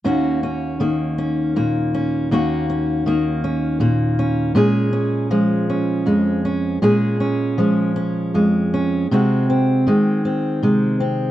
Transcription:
\new Staff \with { instrumentName = "Steel-string acoustic guitar" } { \time 3/4 \key ees \dorian \tempo 4 = 80 << { <bes des' ges'>8 des'8 bes8 des'8 bes8 des'8 | <bes des' ges'>8 des'8 bes8 des'8 bes8 des'8 | <aes des' aes'>8 des'8 aes8 des'8 aes8 des'8 | <aes des' aes'>8 des'8 aes8 des'8 aes8 des'8 |
<aes c' ges'>8 c'8 aes8 c'8 aes8 c'8 | } \\ { ees,4 ees4 bes,4 | ees,4 ees4 bes,4 | bes,4 f4 f,4 | bes,4 f4 f,4 |
c4 ees4 c4 | } >> }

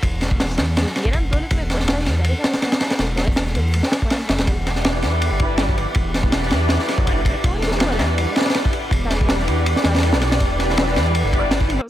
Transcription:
<<
  \new Staff \with { instrumentName = "String machine" } { \time 4/4 \key e \minor \tempo 4 = 162 r1 | r1 | r1 | <d' e' g' b' d''>2~ <d' e' g' b' d''>8 <d' e' g' b' d''>8 r4 |
<d' e' g' b' d''>2. <d' e' g' b' d''>16 r8. | <d' e' g' b' d''>2~ <d' e' g' b' d''>8 <d' e' g' b' d''>8 r4 | <d' e' g' b' d''>2~ <d' e' g' b' d''>8. <d' e' g' b' d''>8. <d' e' g' b' d''>8 | <d' e' g' b' d''>2~ <d' e' g' b' d''>8 <d' e' g' b' d''>8 r4 | }
  \new Staff \with { instrumentName = "Detuned saw bass" } { \clef bass \time 4/4 \key e \minor e,,4. e,8. r8 fis,,4 r16 | e,,4. e,8. r4. r16 | e,,4. e,8. r4 r16 fis,,16 e,,16 | e,,4. e,8. g,,4. r16 |
e,,4. e,8. r8 fis,,4 r16 | e,,4. e,8. r4. r16 | e,,4. e,8. r16 e,8. b,,8. | e,,4. e,8. g,,4. r16 | }
  \new DrumStaff \with { instrumentName = "Drums" } \drummode { \time 4/4 <bd cymr>8 <cymr sn>16 bd16 <cymr sn>16 sn16 <cymr sn>8 <cymr sn>16 sn16 <cymr sn>16 bd16 <bd cymr>8 <bd cymr>8 | <bd cymr>8 <cymr sn>16 sn16 <cymr sn>16 sn16 <cymr sn>8 cymr8 <cymr sn>16 <cymr sn>16 <cymr sn>16 <cymr sn>16 <cymr sn>16 <cymr sn>16 | <cymr sn>8 <cymr sn>16 bd16 <cymr sn>16 sn16 cymr8 cymr16 sn16 <cymr sn>16 bd16 <cymr sn>16 sn16 <cymr sn>16 <cymr sn>16 | <bd cymr>8 <cymr sn>16 sn16 <cymr sn>16 sn16 <cymr sn>8 cymr8 <bd cymr>8 <cymr sn>16 bd16 cymr8 |
<bd cymr>8 <cymr sn>16 bd16 <cymr sn>16 sn16 <cymr sn>8 <cymr sn>16 sn16 <cymr sn>16 bd16 <bd cymr>8 <bd cymr>8 | <bd cymr>8 <cymr sn>16 sn16 <cymr sn>16 sn16 <cymr sn>8 cymr8 <cymr sn>32 <cymr sn>32 <cymr sn>32 <cymr sn>32 <cymr sn>16 bd16 cymr8 | <bd cymr>8 <cymr sn>16 bd16 <cymr sn>16 sn16 cymr8 cymr16 sn16 <cymr sn>16 <cymr sn>32 <cymr sn>32 cymr16 sn16 <cymr sn>16 <cymr sn>16 | <bd cymr>8 <cymr sn>16 sn16 <cymr sn>16 sn16 <cymr sn>8 cymr8 <bd cymr>8 <cymr sn>16 bd16 cymr8 | }
>>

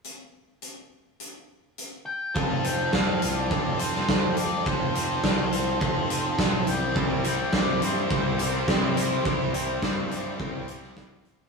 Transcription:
<<
  \new Staff \with { instrumentName = "Lead electric guitar" } { \time 4/4 \key f \lydian \tempo 4 = 104 r2. r8 g''8 | a''8 g''8 f''8. d''8. c''4 d''8 | c''2.~ c''8 g''8 | a''8 g''8 d''8 c''2~ c''8~ |
c''2. r4 | }
  \new Staff \with { instrumentName = "Distorted electric guitar" } { \time 4/4 \key f \lydian r1 | <f c' f' a'>8 <f c' f' a'>8 <f c' f' a'>8 <f c' f' a'>8 <f c' f' a'>8 <f c' f' a'>8 <f c' f' a'>8 <f c' f' a'>8 | <f c' f' a'>8 <f c' f' a'>8 <f c' f' a'>8 <f c' f' a'>8 <f c' f' a'>8 <f c' f' a'>8 <f c' f' a'>8 <g c' e' g'>8 | <g c' e' g'>8 <g c' e' g'>8 <g c' e' g'>8 <g c' e' g'>8 <g c' e' g'>8 <g c' e' g'>8 <g c' e' g'>8 <g c' e' g'>8 |
<g c' e' g'>8 <g c' e' g'>8 <g c' e' g'>8 <g c' e' g'>8 <g c' e' g'>8 <g c' e' g'>8 <g c' e' g'>8 <g c' e' g'>8 | }
  \new Staff \with { instrumentName = "Distorted electric guitar" } { \time 4/4 \key f \lydian r1 | r1 | r1 | <g c' e'>8 <g c' e'>8 <g c' e'>8 <g c' e'>8 <g c' e'>8 <g c' e'>8 <g c' e'>8 <g c' e'>8 |
<g c' e'>8 <g c' e'>8 <g c' e'>8 <g c' e'>8 <g c' e'>8 <g c' e'>8 <g c' e'>8 <g c' e'>8 | }
  \new Staff \with { instrumentName = "Picked electric bass" } { \clef bass \time 4/4 \key f \lydian r1 | f,,4 f,,8 c,8 f,,4 f,4 | f,,4 c,4 f,,4 b,,8 c,8~ | c,4 c,8 g,8 c,4 c4 |
c,4 g,4 c,4 c,4 | }
  \new DrumStaff \with { instrumentName = "Drums" } \drummode { \time 4/4 hh4 hh4 hh4 hh4 | bd8 hh8 <bd sn>8 hh8 bd8 hh16 sn16 <bd sn>8 hh8 | bd8 hh8 <bd sn>8 hh8 bd8 hh8 <bd sn>8 hh8 | bd8 hh8 <bd sn>8 hh8 bd8 hh8 <bd sn>8 hh8 |
bd8 hh8 <bd sn>8 hh8 bd8 hh16 sn16 <bd sn>8 hh8 | }
>>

